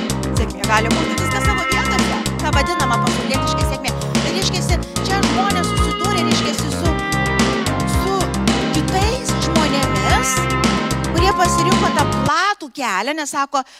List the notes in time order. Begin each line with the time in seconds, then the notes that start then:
Already playing: G3 C4 D#4
0.10 C2, closed hi-hat
0.23 C2, closed hi-hat
0.37 C2, kick, closed hi-hat
0.50 closed hi-hat
0.64 C2 C4, snare, closed hi-hat
0.77 C2, closed hi-hat
0.91 C2, snare, closed hi-hat
1.04 closed hi-hat
1.18 G1, closed hi-hat
1.31 C2, closed hi-hat
1.45 C2, kick, closed hi-hat
1.58 closed hi-hat
1.72 C2, closed hi-hat
1.85 C2, closed hi-hat
1.99 C2, snare, closed hi-hat
2.12 closed hi-hat
2.26 C2, closed hi-hat
2.39 C2, closed hi-hat
2.53 C#2 F3 G#3 C#4 F4, kick, closed hi-hat
2.66 closed hi-hat
2.80 C#2, closed hi-hat
2.93 C#2, closed hi-hat
3.07 C#2, snare, closed hi-hat
3.21 closed hi-hat
3.34 G#1 D#4, closed hi-hat
3.47 C#2, closed hi-hat
3.61 C#2, kick, closed hi-hat
3.75 closed hi-hat
3.88 C#2, closed hi-hat
4.01 C#2, closed hi-hat
4.15 C#2, snare, closed hi-hat
4.29 closed hi-hat
4.42 C#2, closed hi-hat
4.56 C#2, closed hi-hat
4.69 A#1 A#3, kick, closed hi-hat
4.83 closed hi-hat
4.96 A#1 G#4, snare, closed hi-hat
5.10 A#1, closed hi-hat
5.23 A#1, snare, closed hi-hat
5.37 closed hi-hat
5.50 F2, closed hi-hat
5.64 A#1, closed hi-hat
5.77 A#1, kick, closed hi-hat
5.91 closed hi-hat
6.04 A#1, closed hi-hat
6.18 A#2, closed hi-hat
6.31 A#1, snare, closed hi-hat
6.45 closed hi-hat
6.58 A#1, closed hi-hat
6.72 F2, closed hi-hat
6.85 C2 D#3 G3 C4 D#4 G4, kick, closed hi-hat
6.99 closed hi-hat
7.12 C2, closed hi-hat
7.26 C2 G3 C4 D#4, closed hi-hat
7.39 C2, snare, closed hi-hat
7.53 closed hi-hat
7.66 G1 G3 C4 D#4 F4, closed hi-hat
7.80 C2, closed hi-hat
7.93 C2 G3 C4 D#4, kick, closed hi-hat
8.07 closed hi-hat
8.20 C2 G3 C4 F4, closed hi-hat
8.34 C2, closed hi-hat
8.48 C2, snare, closed hi-hat
8.61 G3 C4 D#4, closed hi-hat
8.75 C2, closed hi-hat
8.88 C2, closed hi-hat
9.02 C2 G3 C4 D#4, kick, closed hi-hat
9.15 closed hi-hat
9.29 C2 C4, snare, closed hi-hat
9.42 C2 G3 C4 D#4, closed hi-hat
9.56 C2, snare, closed hi-hat
9.69 closed hi-hat
9.83 G1 G3 C4 D#4, closed hi-hat
9.96 C2, closed hi-hat
10.10 C2 G3 C4 D#4, kick, closed hi-hat
10.23 closed hi-hat
10.37 C2 G3 C4 F4, closed hi-hat
10.50 C2, closed hi-hat
10.64 C2, snare, closed hi-hat
10.77 G3 C4 D#4, closed hi-hat
10.91 C2, closed hi-hat
11.04 C2, closed hi-hat
11.18 C#2 F3 G#3 C#4 F4, kick, closed hi-hat
11.31 closed hi-hat
11.45 C#2, closed hi-hat
11.58 C#2 G#3 C#4 F4, closed hi-hat
11.72 C#2, snare, closed hi-hat
11.85 closed hi-hat
11.99 G#1 G#3 C#4 D#4 F4, closed hi-hat
12.12 C#2, closed hi-hat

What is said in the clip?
Sėkmė gali būti viskas savo vietose, ta vadinama pasaulietiška sėkmė. Bet, reiškia, čia žmonės susidūrė, reiškia, su, su kitais žmonėmis, kurie pasirinko tą platų kelią, nes sako,